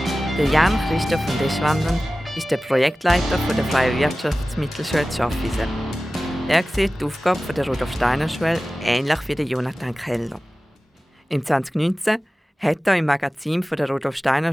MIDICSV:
0, 0, Header, 1, 5, 480
1, 0, Start_track
1, 0, Key_signature, -1, "minor"
1, 0, Tempo, 605449
1, 528, Time_signature, 4, 2, 24, 8
1, 11428, End_track
2, 0, Start_track
2, 0, Title_t, "Electric slide guitar"
2, 0, Program_c, 0, 29
2, 42, Note_on_c, 0, 79, 85
2, 200, Note_off_c, 0, 79, 0
2, 219, Note_on_c, 0, 77, 86
2, 364, Note_off_c, 0, 77, 0
2, 373, Note_on_c, 0, 77, 83
2, 526, Note_off_c, 0, 77, 0
2, 543, Note_on_c, 0, 79, 88
2, 841, Note_off_c, 0, 79, 0
2, 869, Note_on_c, 0, 79, 76
2, 1015, Note_off_c, 0, 79, 0
2, 1019, Note_on_c, 0, 77, 84
2, 1786, Note_off_c, 0, 77, 0
2, 1796, Note_on_c, 0, 74, 81
2, 2268, Note_off_c, 0, 74, 0
2, 11428, End_track
3, 0, Start_track
3, 0, Title_t, "Overdriven electric guitar"
3, 0, Program_c, 1, 29
3, 0, Note_on_c, 1, 48, 96
3, 0, Note_on_c, 1, 55, 101
3, 0, Note_on_c, 1, 60, 93
3, 348, Note_off_c, 1, 48, 0
3, 352, Note_off_c, 1, 55, 0
3, 353, Note_off_c, 1, 60, 0
3, 355, Note_on_c, 1, 41, 86
3, 362, Note_on_c, 1, 48, 99
3, 366, Note_on_c, 1, 53, 97
3, 520, Note_off_c, 1, 41, 0
3, 524, Note_off_c, 1, 48, 0
3, 526, Note_off_c, 1, 53, 0
3, 535, Note_on_c, 1, 38, 71
3, 540, Note_on_c, 1, 45, 74
3, 543, Note_on_c, 1, 50, 89
3, 837, Note_off_c, 1, 38, 0
3, 839, Note_off_c, 1, 45, 0
3, 841, Note_off_c, 1, 50, 0
3, 851, Note_on_c, 1, 38, 63
3, 855, Note_on_c, 1, 45, 60
3, 980, Note_off_c, 1, 38, 0
3, 983, Note_off_c, 1, 45, 0
3, 1009, Note_on_c, 1, 43, 102
3, 1015, Note_on_c, 1, 50, 93
3, 1018, Note_on_c, 1, 55, 99
3, 1313, Note_off_c, 1, 43, 0
3, 1316, Note_off_c, 1, 50, 0
3, 1316, Note_on_c, 1, 38, 53
3, 1319, Note_off_c, 1, 55, 0
3, 1319, Note_on_c, 1, 45, 67
3, 1454, Note_off_c, 1, 38, 0
3, 1455, Note_off_c, 1, 45, 0
3, 2451, Note_on_c, 1, 38, 82
3, 2455, Note_on_c, 1, 45, 85
3, 2463, Note_on_c, 1, 50, 75
3, 2757, Note_off_c, 1, 38, 0
3, 2759, Note_off_c, 1, 45, 0
3, 2763, Note_off_c, 1, 50, 0
3, 2767, Note_on_c, 1, 38, 62
3, 2770, Note_on_c, 1, 45, 73
3, 2901, Note_off_c, 1, 38, 0
3, 2902, Note_off_c, 1, 45, 0
3, 2931, Note_on_c, 1, 41, 107
3, 2936, Note_on_c, 1, 48, 85
3, 2939, Note_on_c, 1, 53, 104
3, 3237, Note_off_c, 1, 41, 0
3, 3240, Note_off_c, 1, 48, 0
3, 3241, Note_off_c, 1, 53, 0
3, 3904, Note_on_c, 1, 38, 72
3, 3904, Note_on_c, 1, 45, 69
3, 4150, Note_off_c, 1, 38, 0
3, 4151, Note_off_c, 1, 45, 0
3, 4213, Note_on_c, 1, 41, 109
3, 4219, Note_on_c, 1, 48, 109
3, 4221, Note_on_c, 1, 53, 106
3, 4373, Note_off_c, 1, 41, 0
3, 4376, Note_off_c, 1, 48, 0
3, 4377, Note_off_c, 1, 53, 0
3, 4379, Note_on_c, 1, 38, 84
3, 4383, Note_on_c, 1, 45, 80
3, 4389, Note_on_c, 1, 50, 85
3, 4681, Note_off_c, 1, 38, 0
3, 4683, Note_off_c, 1, 45, 0
3, 4686, Note_off_c, 1, 50, 0
3, 4695, Note_on_c, 1, 38, 67
3, 4703, Note_on_c, 1, 45, 74
3, 4825, Note_off_c, 1, 38, 0
3, 4829, Note_off_c, 1, 45, 0
3, 4870, Note_on_c, 1, 41, 102
3, 4876, Note_on_c, 1, 48, 104
3, 4878, Note_on_c, 1, 53, 106
3, 5167, Note_off_c, 1, 41, 0
3, 5170, Note_off_c, 1, 48, 0
3, 5171, Note_off_c, 1, 53, 0
3, 5824, Note_on_c, 1, 38, 65
3, 5827, Note_on_c, 1, 45, 74
3, 6070, Note_off_c, 1, 38, 0
3, 6072, Note_off_c, 1, 45, 0
3, 6123, Note_on_c, 1, 41, 94
3, 6133, Note_on_c, 1, 48, 105
3, 6138, Note_on_c, 1, 53, 106
3, 6287, Note_off_c, 1, 41, 0
3, 6292, Note_off_c, 1, 48, 0
3, 6294, Note_off_c, 1, 53, 0
3, 6302, Note_on_c, 1, 38, 89
3, 6305, Note_on_c, 1, 45, 96
3, 6308, Note_on_c, 1, 50, 92
3, 6602, Note_off_c, 1, 38, 0
3, 6603, Note_off_c, 1, 45, 0
3, 6605, Note_off_c, 1, 50, 0
3, 6616, Note_on_c, 1, 38, 67
3, 6617, Note_on_c, 1, 45, 70
3, 6744, Note_off_c, 1, 38, 0
3, 6745, Note_off_c, 1, 45, 0
3, 6778, Note_on_c, 1, 41, 93
3, 6783, Note_on_c, 1, 48, 114
3, 6787, Note_on_c, 1, 53, 117
3, 7079, Note_off_c, 1, 41, 0
3, 7082, Note_off_c, 1, 48, 0
3, 7084, Note_off_c, 1, 53, 0
3, 7732, Note_on_c, 1, 38, 69
3, 7737, Note_on_c, 1, 45, 80
3, 7983, Note_off_c, 1, 38, 0
3, 7985, Note_off_c, 1, 45, 0
3, 8039, Note_on_c, 1, 41, 109
3, 8045, Note_on_c, 1, 48, 111
3, 8046, Note_on_c, 1, 53, 106
3, 8202, Note_off_c, 1, 41, 0
3, 8205, Note_on_c, 1, 38, 74
3, 8206, Note_off_c, 1, 48, 0
3, 8207, Note_off_c, 1, 53, 0
3, 8209, Note_on_c, 1, 45, 87
3, 8211, Note_on_c, 1, 50, 91
3, 8502, Note_off_c, 1, 38, 0
3, 8508, Note_off_c, 1, 45, 0
3, 8512, Note_on_c, 1, 38, 64
3, 8515, Note_off_c, 1, 50, 0
3, 8517, Note_on_c, 1, 45, 71
3, 8651, Note_off_c, 1, 38, 0
3, 8653, Note_off_c, 1, 45, 0
3, 8677, Note_on_c, 1, 41, 88
3, 8680, Note_on_c, 1, 48, 103
3, 8687, Note_on_c, 1, 53, 120
3, 8987, Note_off_c, 1, 41, 0
3, 8989, Note_off_c, 1, 48, 0
3, 8992, Note_off_c, 1, 53, 0
3, 9643, Note_on_c, 1, 43, 88
3, 9646, Note_on_c, 1, 50, 106
3, 9651, Note_on_c, 1, 55, 107
3, 9947, Note_off_c, 1, 43, 0
3, 9950, Note_off_c, 1, 50, 0
3, 9950, Note_on_c, 1, 44, 114
3, 9953, Note_off_c, 1, 55, 0
3, 9954, Note_on_c, 1, 51, 105
3, 9957, Note_on_c, 1, 56, 119
3, 10116, Note_off_c, 1, 44, 0
3, 10118, Note_off_c, 1, 51, 0
3, 10120, Note_off_c, 1, 56, 0
3, 11428, End_track
4, 0, Start_track
4, 0, Title_t, "Picked electric bass"
4, 0, Program_c, 2, 34
4, 0, Note_on_c, 2, 36, 85
4, 330, Note_off_c, 2, 36, 0
4, 362, Note_on_c, 2, 29, 79
4, 517, Note_off_c, 2, 29, 0
4, 525, Note_on_c, 2, 26, 79
4, 819, Note_off_c, 2, 26, 0
4, 840, Note_on_c, 2, 26, 74
4, 997, Note_off_c, 2, 26, 0
4, 1002, Note_on_c, 2, 31, 96
4, 1299, Note_off_c, 2, 31, 0
4, 1325, Note_on_c, 2, 26, 70
4, 1480, Note_off_c, 2, 26, 0
4, 2456, Note_on_c, 2, 26, 93
4, 2747, Note_off_c, 2, 26, 0
4, 2769, Note_on_c, 2, 26, 80
4, 2924, Note_off_c, 2, 26, 0
4, 2932, Note_on_c, 2, 29, 92
4, 3225, Note_off_c, 2, 29, 0
4, 3894, Note_on_c, 2, 26, 86
4, 4186, Note_off_c, 2, 26, 0
4, 4215, Note_on_c, 2, 29, 86
4, 4367, Note_off_c, 2, 29, 0
4, 4382, Note_on_c, 2, 26, 102
4, 4670, Note_off_c, 2, 26, 0
4, 4693, Note_on_c, 2, 26, 79
4, 4846, Note_off_c, 2, 26, 0
4, 4854, Note_on_c, 2, 29, 99
4, 5146, Note_off_c, 2, 29, 0
4, 5819, Note_on_c, 2, 26, 80
4, 6108, Note_off_c, 2, 26, 0
4, 6133, Note_on_c, 2, 29, 81
4, 6285, Note_off_c, 2, 29, 0
4, 6303, Note_on_c, 2, 26, 97
4, 6590, Note_off_c, 2, 26, 0
4, 6615, Note_on_c, 2, 26, 76
4, 6766, Note_off_c, 2, 26, 0
4, 6780, Note_on_c, 2, 29, 95
4, 7068, Note_off_c, 2, 29, 0
4, 7732, Note_on_c, 2, 26, 72
4, 8023, Note_off_c, 2, 26, 0
4, 8047, Note_on_c, 2, 29, 83
4, 8201, Note_off_c, 2, 29, 0
4, 8215, Note_on_c, 2, 26, 97
4, 8504, Note_off_c, 2, 26, 0
4, 8520, Note_on_c, 2, 26, 76
4, 8676, Note_off_c, 2, 26, 0
4, 8690, Note_on_c, 2, 29, 108
4, 8981, Note_off_c, 2, 29, 0
4, 9645, Note_on_c, 2, 31, 94
4, 9937, Note_off_c, 2, 31, 0
4, 9958, Note_on_c, 2, 32, 90
4, 10113, Note_off_c, 2, 32, 0
4, 11428, End_track
5, 0, Start_track
5, 0, Title_t, "Drums"
5, 44, Note_on_c, 9, 42, 67
5, 53, Note_on_c, 9, 38, 100
5, 123, Note_off_c, 9, 42, 0
5, 132, Note_off_c, 9, 38, 0
5, 360, Note_on_c, 9, 42, 52
5, 362, Note_on_c, 9, 36, 65
5, 440, Note_off_c, 9, 42, 0
5, 441, Note_off_c, 9, 36, 0
5, 523, Note_on_c, 9, 42, 83
5, 528, Note_on_c, 9, 36, 108
5, 602, Note_off_c, 9, 42, 0
5, 607, Note_off_c, 9, 36, 0
5, 841, Note_on_c, 9, 42, 54
5, 920, Note_off_c, 9, 42, 0
5, 1008, Note_on_c, 9, 42, 79
5, 1017, Note_on_c, 9, 38, 93
5, 1087, Note_off_c, 9, 42, 0
5, 1097, Note_off_c, 9, 38, 0
5, 1330, Note_on_c, 9, 42, 55
5, 1409, Note_off_c, 9, 42, 0
5, 1418, Note_on_c, 9, 38, 29
5, 1493, Note_on_c, 9, 49, 76
5, 1494, Note_on_c, 9, 36, 94
5, 1498, Note_off_c, 9, 38, 0
5, 1572, Note_off_c, 9, 49, 0
5, 1573, Note_off_c, 9, 36, 0
5, 2456, Note_on_c, 9, 49, 113
5, 2458, Note_on_c, 9, 36, 119
5, 2535, Note_off_c, 9, 49, 0
5, 2537, Note_off_c, 9, 36, 0
5, 2772, Note_on_c, 9, 51, 73
5, 2851, Note_off_c, 9, 51, 0
5, 2943, Note_on_c, 9, 51, 92
5, 2952, Note_on_c, 9, 38, 114
5, 3022, Note_off_c, 9, 51, 0
5, 3032, Note_off_c, 9, 38, 0
5, 3256, Note_on_c, 9, 51, 67
5, 3335, Note_off_c, 9, 51, 0
5, 3421, Note_on_c, 9, 51, 91
5, 3422, Note_on_c, 9, 36, 104
5, 3500, Note_off_c, 9, 51, 0
5, 3501, Note_off_c, 9, 36, 0
5, 3738, Note_on_c, 9, 51, 61
5, 3817, Note_off_c, 9, 51, 0
5, 3834, Note_on_c, 9, 38, 30
5, 3907, Note_on_c, 9, 51, 85
5, 3913, Note_off_c, 9, 38, 0
5, 3917, Note_on_c, 9, 38, 103
5, 3987, Note_off_c, 9, 51, 0
5, 3996, Note_off_c, 9, 38, 0
5, 4217, Note_on_c, 9, 36, 97
5, 4223, Note_on_c, 9, 51, 65
5, 4296, Note_off_c, 9, 36, 0
5, 4302, Note_off_c, 9, 51, 0
5, 4315, Note_on_c, 9, 38, 30
5, 4385, Note_on_c, 9, 36, 109
5, 4389, Note_on_c, 9, 51, 96
5, 4394, Note_off_c, 9, 38, 0
5, 4464, Note_off_c, 9, 36, 0
5, 4469, Note_off_c, 9, 51, 0
5, 4699, Note_on_c, 9, 51, 68
5, 4778, Note_off_c, 9, 51, 0
5, 4867, Note_on_c, 9, 51, 89
5, 4877, Note_on_c, 9, 38, 118
5, 4946, Note_off_c, 9, 51, 0
5, 4956, Note_off_c, 9, 38, 0
5, 5182, Note_on_c, 9, 51, 75
5, 5261, Note_off_c, 9, 51, 0
5, 5344, Note_on_c, 9, 36, 101
5, 5345, Note_on_c, 9, 51, 98
5, 5423, Note_off_c, 9, 36, 0
5, 5425, Note_off_c, 9, 51, 0
5, 5659, Note_on_c, 9, 51, 75
5, 5739, Note_off_c, 9, 51, 0
5, 5823, Note_on_c, 9, 51, 96
5, 5832, Note_on_c, 9, 38, 115
5, 5902, Note_off_c, 9, 51, 0
5, 5912, Note_off_c, 9, 38, 0
5, 6137, Note_on_c, 9, 36, 98
5, 6138, Note_on_c, 9, 51, 70
5, 6216, Note_off_c, 9, 36, 0
5, 6218, Note_off_c, 9, 51, 0
5, 6236, Note_on_c, 9, 38, 32
5, 6303, Note_on_c, 9, 36, 127
5, 6308, Note_on_c, 9, 51, 119
5, 6315, Note_off_c, 9, 38, 0
5, 6383, Note_off_c, 9, 36, 0
5, 6387, Note_off_c, 9, 51, 0
5, 6615, Note_on_c, 9, 51, 77
5, 6694, Note_off_c, 9, 51, 0
5, 6778, Note_on_c, 9, 51, 99
5, 6788, Note_on_c, 9, 38, 126
5, 6857, Note_off_c, 9, 51, 0
5, 6867, Note_off_c, 9, 38, 0
5, 7093, Note_on_c, 9, 51, 76
5, 7173, Note_off_c, 9, 51, 0
5, 7254, Note_on_c, 9, 51, 93
5, 7258, Note_on_c, 9, 36, 114
5, 7334, Note_off_c, 9, 51, 0
5, 7337, Note_off_c, 9, 36, 0
5, 7574, Note_on_c, 9, 51, 70
5, 7653, Note_off_c, 9, 51, 0
5, 7742, Note_on_c, 9, 51, 78
5, 7752, Note_on_c, 9, 38, 102
5, 7822, Note_off_c, 9, 51, 0
5, 7831, Note_off_c, 9, 38, 0
5, 8048, Note_on_c, 9, 51, 62
5, 8050, Note_on_c, 9, 36, 89
5, 8128, Note_off_c, 9, 51, 0
5, 8129, Note_off_c, 9, 36, 0
5, 8143, Note_on_c, 9, 38, 31
5, 8215, Note_on_c, 9, 36, 116
5, 8215, Note_on_c, 9, 51, 107
5, 8222, Note_off_c, 9, 38, 0
5, 8294, Note_off_c, 9, 36, 0
5, 8294, Note_off_c, 9, 51, 0
5, 8529, Note_on_c, 9, 51, 69
5, 8608, Note_off_c, 9, 51, 0
5, 8694, Note_on_c, 9, 51, 108
5, 8704, Note_on_c, 9, 38, 120
5, 8774, Note_off_c, 9, 51, 0
5, 8783, Note_off_c, 9, 38, 0
5, 9010, Note_on_c, 9, 51, 72
5, 9089, Note_off_c, 9, 51, 0
5, 9174, Note_on_c, 9, 36, 100
5, 9175, Note_on_c, 9, 51, 95
5, 9253, Note_off_c, 9, 36, 0
5, 9255, Note_off_c, 9, 51, 0
5, 9494, Note_on_c, 9, 51, 72
5, 9573, Note_off_c, 9, 51, 0
5, 9671, Note_on_c, 9, 38, 59
5, 9750, Note_off_c, 9, 38, 0
5, 9969, Note_on_c, 9, 45, 81
5, 10049, Note_off_c, 9, 45, 0
5, 10057, Note_on_c, 9, 43, 95
5, 10136, Note_off_c, 9, 43, 0
5, 11428, End_track
0, 0, End_of_file